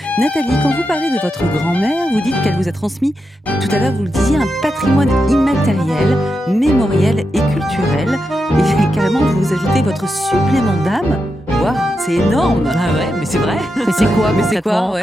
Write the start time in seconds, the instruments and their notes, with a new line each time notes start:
0.03 violin G#5
0.26 violin G5
0.48 double bass D2, grand piano D2 D3 F3 G#3 D4 G#4, string section D4 F4 G#4, violin G5
0.71 violin F5
0.94 violin G5
1.17 violin D5
1.39 grand piano G#1 G#2 F3 G#3 D4 G#4, double bass G#1, string section D4 F4 G#4, violin F5
1.75 violin G5
2.09 double bass F1
2.14 grand piano E2, violin G#5
2.21 grand piano F2
2.26 grand piano F#2
2.30 double bass G1, grand piano B2 D3 G3, string section B3 D4 G4, violin G5
3.46 double bass G1, grand piano B2 D3 G3, string section B3 D4 G4, violin G5
3.68 double bass G1, grand piano B2 D3 G3, string section B3 D4 G4, violin G5
4.14 double bass C2, grand piano C2 C3 D#3 G3 C4 G4, string section C4 D#4 G4, bandoneon G4 G5
4.39 bandoneon C5 C6
4.62 bandoneon D#4 D#5
4.82 grand piano G1 G2 D#3 G3 C4 G4, double bass G1, string section C4 D#4 G4, bandoneon G4 G5
5.06 double bass C2, grand piano C2 C3 D#3 G3 C4 G4, string section C4 D#4 G4, bandoneon C4 C5
5.31 bandoneon D#4 D#5
5.52 double bass G1, grand piano G1 G2 D#3 G3 C4 G4, string section C4 D#4 G4, bandoneon D4 D5
5.77 bandoneon C4 C5
5.87 bandoneon B3 B4
5.98 double bass G1, grand piano G1 G2 D3 G3 B3 G4, string section B3 D4 G4
6.65 double bass D2, grand piano D2 D3 G3 B3 G4, string section B3 D4 G4
6.89 double bass G1, grand piano G1 G2 D3 G3 B3 G4, string section B3 D4 G4
7.35 double bass D2, grand piano D2 D3 G3 B3 G4, string section B3 D4 G4, bandoneon D4 D5
7.57 double bass F#1, bandoneon G4 G5
7.65 grand piano F1
7.70 grand piano F#1
7.76 grand piano G1
7.80 double bass G#1, grand piano G#1 G#2 D#3 G#3 A#3 G#4, string section A#3 D#4 G#4, bandoneon G#4 G#5
8.06 bandoneon F4 F5
8.29 bandoneon D#4 D#5
8.49 grand piano D#1 D#2 D#3 G#3 A#3 G#4, double bass D#2, string section A#3 D#4 G#4
8.54 bandoneon G4 G5
8.72 grand piano G#1 G#2 D#3 G#3 A#3 G#4, double bass G#1, string section A#3 D#4 G#4, bandoneon G#4
8.77 bandoneon G#5
8.98 bandoneon A#4 A#5
9.18 grand piano D#1 D#2 D#3 G#3 A#3 G#4, double bass D#2, string section A#3 D#4 G#4, bandoneon D#4 D#5
9.43 bandoneon F4 F5
9.64 grand piano G1 G2 D#3 G3 C4 G4, double bass G1, string section C4 D#4 G4, bandoneon G4
9.68 bandoneon G5
9.89 bandoneon D#4 D#5
10.02 bandoneon G4 G5
10.32 grand piano G1 G2 D#3 G3 C4 G4, double bass G1, string section C4 D#4 G4
10.55 double bass G1, grand piano G1 G2 D3 G3 B3 G4, string section B3 D4 G4
11.02 double bass D2, grand piano D2 D3 G3 B3 G4, string section B3 D4 G4
11.48 double bass A#1, grand piano A#1 A#2 D3 A#3 C4 F4, string section C4 D4 A#4, bandoneon G#4 G#5
11.74 bandoneon G4 G5
11.97 bandoneon F4 F5
12.17 double bass F1, grand piano F1 F2 D3 A#3 C4 F4, string section C4 D4 A#4, bandoneon D4 D5
12.40 double bass A#1, grand piano A#1 A#2 D3 A#3 C4 F4, string section C4 D4 A#4, bandoneon G4 G5
12.64 bandoneon F4 F5
12.85 double bass F1, grand piano F1 F2 D3 A#3 C4 F4, string section C4 D4 A#4, bandoneon C4 C5
13.09 double bass F#1, bandoneon F4 F5
13.15 grand piano F1
13.22 grand piano F#1
13.27 grand piano G1, double bass G#1
13.32 grand piano G#1 G#2 C3 F3 G#3 F4, string section C4 F4 G#4, bandoneon G#4 G#5
13.57 bandoneon F4 F5
14.00 double bass G#1, grand piano G#1 G#2 C3 F3 G#3 F4, string section C4 F4 G#4
14.22 double bass G#1, grand piano G#1 G#2 C3 F3 G#3 F4, string section C4 F4 G#4